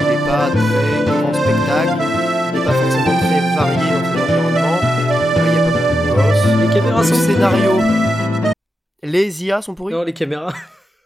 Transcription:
Already playing: nylon-string guitar F3 C4 E4, accordion D5
0.00 nylon-string guitar D3
0.38 nylon-string guitar F3 C4 E4, accordion C5
0.53 nylon-string guitar A2, accordion B4
0.67 nylon-string guitar F3 C4 E4
0.91 nylon-string guitar D3
1.06 nylon-string guitar D3 F3 C4 E4, accordion A4
1.34 accordion C5
1.45 nylon-string guitar A2 F3 C4 E4
1.60 nylon-string guitar A2 D3
1.75 nylon-string guitar F3 C4 E4
1.87 accordion F5
1.99 nylon-string guitar C4 E4 A4, accordion E5
2.14 nylon-string guitar F3
2.53 nylon-string guitar C4 E4 A4, accordion D5
2.68 nylon-string guitar C3, accordion C5
2.82 nylon-string guitar C4 E4 A4
2.94 accordion A5
3.06 nylon-string guitar F3 C4 E4 A4, accordion G5
3.21 nylon-string guitar F3 C4 E4 A4
3.59 nylon-string guitar C3 C4 E4 A4, accordion F5
3.74 nylon-string guitar C3 F3, accordion E5
3.90 nylon-string guitar C4 E4 A4
4.03 accordion E5
4.14 nylon-string guitar B3 D4 G#4, accordion D5
4.28 nylon-string guitar E3
4.54 nylon-string guitar B3 D4 G#4, accordion E5
4.82 nylon-string guitar B2
4.97 nylon-string guitar B3 D4 G#4
5.10 accordion D5
5.20 nylon-string guitar E3
5.35 nylon-string guitar E3 B3 D4 G#4
5.74 nylon-string guitar B2 B3 D4 G#4
5.89 nylon-string guitar E2 B2
6.03 nylon-string guitar B3 D4 G#4
6.15 nylon-string guitar G#2, accordion E5
6.29 accordion D5
6.42 nylon-string guitar A2 G3 C4 E4
6.81 nylon-string guitar G3 C4 E4, accordion C5
6.97 nylon-string guitar E3, accordion B4
7.11 nylon-string guitar G3 C4 E4
7.35 nylon-string guitar A2 G3 C4 E4
7.50 nylon-string guitar A2 G3 A3 C4 E4, accordion D5
7.77 accordion E5
7.88 nylon-string guitar E3 G3 C4 E4
8.04 nylon-string guitar A2 E3
8.18 nylon-string guitar G3 C4 E4
8.32 accordion E5
8.42 nylon-string guitar F#3 A3 D#4, accordion D#5

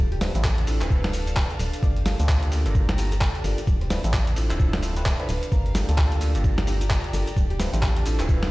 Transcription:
Already playing: fm bass D1, harp F4 A4, string section G4 D5
0.00 string section D4
0.12 harp G4, closed hi-hat
0.21 tine electric piano C4 D4 E4 F4 B4, string section A4, snare, open hi-hat, cabasa
0.35 fm bass A1, tine electric piano C4 D4 E4 F4 A4, closed hi-hat, cabasa
0.43 harp A4, string section F5, kick, clap, cabasa
0.58 closed hi-hat
0.67 tine electric piano C4 D4 E4 F4 A4, open hi-hat, cabasa
0.81 fm bass D1, tine electric piano C4 D4 E4 F4 A4, harp B4, clap, closed hi-hat, cabasa
0.90 tine electric piano C4 D4 E4 F4 A4, kick, cabasa
1.04 snare, open hi-hat
1.13 open hi-hat, cabasa
1.27 closed hi-hat, cabasa
1.36 kick, clap, cabasa
1.50 harp A4, closed hi-hat
1.59 fm bass D1, open hi-hat, cabasa
1.73 closed hi-hat, cabasa
1.83 fm bass G1, string section G4, harp D5, kick, cabasa
1.96 string section D5, closed hi-hat
2.06 tine electric piano A#3 D4 F4 G4 A4, snare, open hi-hat, cabasa
2.20 fm bass D2, tine electric piano A#3 D4 F4 G4 A4, harp C5, closed hi-hat, cabasa
2.29 kick, clap, cabasa
2.42 string section A#5, closed hi-hat
2.52 tine electric piano A#3 D4 F4 G4 A4, open hi-hat, cabasa
2.66 fm bass G1, tine electric piano A#3 D4 F4 G4 A4, harp C5, closed hi-hat, cabasa
2.75 kick, cabasa
2.89 snare, closed hi-hat
2.98 tine electric piano A#3 D4 F4 G4 A4, open hi-hat, cabasa
3.12 harp A4, closed hi-hat, cabasa
3.21 kick, clap, cabasa
3.35 closed hi-hat
3.44 fm bass G1, tine electric piano A#3 D4 F4 G4 A4, harp D5, open hi-hat, cabasa
3.58 closed hi-hat, cabasa
3.67 fm bass D1, string section D4, kick, cabasa
3.81 string section A4, harp C5, closed hi-hat
3.90 tine electric piano C4 D4 E4 F4 B4, snare, open hi-hat, cabasa
4.04 fm bass A1, tine electric piano C4 D4 E4 F4 A4, closed hi-hat, cabasa
4.13 harp D5, kick, clap, cabasa
4.27 closed hi-hat
4.36 tine electric piano C4 D4 E4 F4 A4, open hi-hat, cabasa
4.50 fm bass D1, tine electric piano C4 D4 E4 F4 A4, harp E5, string section F5, clap, closed hi-hat, cabasa
4.60 tine electric piano C4 D4 E4 F4 A4, kick, cabasa
4.73 snare, open hi-hat
4.83 tine electric piano C4 D4 E4 F4 A4, open hi-hat, cabasa
4.96 tine electric piano C4 D4 E4 F4 B4, closed hi-hat, cabasa
5.06 kick, clap, cabasa
5.20 tine electric piano C4 D4 E4 F4 A4, harp B4, closed hi-hat
5.29 fm bass D1, open hi-hat, cabasa
5.43 closed hi-hat, cabasa
5.52 fm bass G1, string section G4, harp A#4, kick, cabasa
5.66 closed hi-hat
5.75 tine electric piano A#3 D4 F4 G4 A4, snare, open hi-hat, cabasa
5.79 string section D5
5.89 fm bass D2, tine electric piano A#3 D4 F4 G4 A4, harp A4, closed hi-hat, cabasa
5.98 kick, clap, cabasa
6.12 closed hi-hat
6.21 tine electric piano A#3 D4 F4 G4 A4, open hi-hat, cabasa
6.35 fm bass G1, tine electric piano A#3 D4 F4 G4 A4, harp A4, string section A#5, closed hi-hat, cabasa
6.44 kick, cabasa
6.58 snare, closed hi-hat
6.67 tine electric piano A#3 D4 F4 G4 A4, open hi-hat, cabasa
6.81 harp F4, closed hi-hat, cabasa
6.90 kick, clap, cabasa
7.04 closed hi-hat
7.13 fm bass G1, tine electric piano A#3 D4 F4 G4 A4, harp A4, open hi-hat, cabasa
7.27 closed hi-hat, cabasa
7.37 fm bass D1, string section D4, kick, cabasa
7.50 harp G4, closed hi-hat
7.60 tine electric piano C4 D4 E4 F4 B4, snare, open hi-hat, cabasa
7.73 fm bass A1, tine electric piano C4 D4 E4 F4 A4, closed hi-hat, cabasa
7.83 harp A4, kick, clap, cabasa
7.96 closed hi-hat
8.06 tine electric piano C4 D4 E4 F4 A4, string section A4, open hi-hat, cabasa
8.20 fm bass D1, tine electric piano C4 D4 E4 F4 A4, harp B4, string section F5, clap, closed hi-hat, cabasa
8.29 tine electric piano C4 D4 E4 F4 A4, kick, cabasa
8.43 snare, open hi-hat

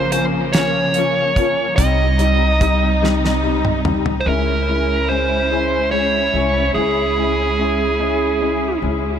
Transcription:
Already playing: upright bass A#1, string section C#3 F3 A#3, lead electric guitar C5
0.12 felt piano F3 A#3 C#4, lead electric guitar C5, closed hi-hat
0.53 felt piano F3 A#3 C#4, lead electric guitar C#5, snare, closed hi-hat
0.94 felt piano F3 A#3 C#4, closed hi-hat
1.36 felt piano F3 A#3 C#4, kick, closed hi-hat
1.76 upright bass C2, felt piano G3 C4 D#4, string section D#4, lead electric guitar D#5, kick, closed hi-hat
1.80 string section C3 G3
2.19 felt piano G3 C4 D#4, closed hi-hat
2.60 felt piano G3 C4 D#4, kick, closed hi-hat
3.02 felt piano G3 C4 D#4, snare
3.25 snare
3.43 felt piano G3 C4 D#4
3.65 mid tom
3.85 felt piano G3 C4 D#4, mid tom
4.06 floor tom
4.21 lead electric guitar C5
4.25 upright bass C#2, felt piano G#3 C#4 E4, string section G#3 C#4 E4, lead electric guitar A#4
4.68 felt piano G#3 C#4 E4
5.08 felt piano G#3 C#4 E4, lead electric guitar C5
5.50 felt piano G#3 C#4 E4
5.91 felt piano G#3 C#4 E4, lead electric guitar C#5
6.33 upright bass C2, felt piano G#3 C#4 E4
6.74 upright bass C#2, felt piano G#3 C#4 E4, lead electric guitar G#4
7.17 felt piano G#3 C#4 E4
7.58 felt piano G#3 C#4 E4
7.99 felt piano G#3 C#4 E4
8.41 felt piano G#3 C#4 E4
8.82 upright bass C#2, felt piano G#3 C#4 E4

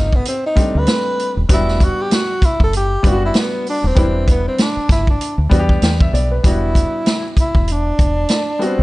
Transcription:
Already playing: fingered electric bass G1, tenor saxophone D#4
0.13 tenor saxophone B3, kick
0.25 tenor saxophone C4, closed hi-hat
0.47 tenor saxophone D#4
0.55 upright piano G3 A3 C4 D4, kick, closed hi-hat
0.75 fingered electric bass D2, tenor saxophone B4
0.87 snare, closed hi-hat
1.19 closed hi-hat
1.37 fingered electric bass D#1
1.49 fingered electric bass E1, upright piano F#3 B3 D4 F#4, kick, closed hi-hat
1.53 upright piano G3, tenor saxophone E4
1.68 snare
1.80 tenor saxophone F#4, kick, closed hi-hat
2.02 tenor saxophone G4
2.11 tenor saxophone F#4, snare, closed hi-hat
2.42 tenor saxophone E4, kick, closed hi-hat
2.60 fingered electric bass F#1, tenor saxophone A4, kick
2.73 tenor saxophone G4, closed hi-hat
3.03 fingered electric bass F#1, upright piano G3 B3 D4 F4, kick, closed hi-hat
3.08 tenor saxophone F#4
3.12 upright piano F#4
3.26 tenor saxophone E4
3.34 snare, closed hi-hat
3.39 tenor saxophone B3
3.66 tenor saxophone D4, open hi-hat
3.84 fingered electric bass D#1, tenor saxophone C4
3.95 fingered electric bass E1, upright piano G3 D4 E4 B4, kick, closed hi-hat
4.28 tenor saxophone B3, kick, closed hi-hat
4.48 tenor saxophone C4
4.58 tenor saxophone D4, snare, closed hi-hat
4.77 muted fingered electric bass stroke
4.89 fingered electric bass G1, tenor saxophone E4, kick, snare, closed hi-hat
5.07 tenor saxophone D4, kick
5.21 closed hi-hat
5.38 fingered electric bass D2
5.49 fingered electric bass E2, upright piano G3 B3 D4 F#4, kick, closed hi-hat
5.59 upright piano G4
5.69 kick
5.82 fingered electric bass E2, upright piano G5, snare, closed hi-hat
6.00 upright piano E5, kick
6.13 fingered electric bass B1, upright piano D5, closed hi-hat
6.31 upright piano B4
6.43 fingered electric bass E1, upright piano G3 B3 D4 F#4, tenor saxophone E4, kick, closed hi-hat
6.75 kick, closed hi-hat
7.06 snare, closed hi-hat
7.37 tenor saxophone E4, kick, closed hi-hat
7.55 fingered electric bass E1, kick
7.68 closed hi-hat
7.72 tenor saxophone D4
7.99 fingered electric bass E1, kick, closed hi-hat
8.29 snare, closed hi-hat
8.59 upright piano G3 B3 D4 F#4, closed hi-hat
8.64 tenor saxophone C4
8.79 fingered electric bass C#2

